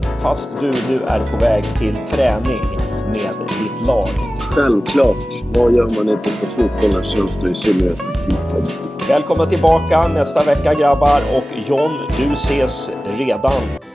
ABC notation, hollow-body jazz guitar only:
X:1
M:4/4
L:1/16
Q:"Swing 16ths" 1/4=87
K:A
V:1 name="Hollow-body jazz guitar"
z6 z B [CA]2 [B,G] [G,E]2 z3 | z16 | z4 [G,E] [^A,F] G [C^A] [Ec] [CA]6 z | z16 |
[G,E]2 z4 [G,E]2 [G,E]2 z6 |]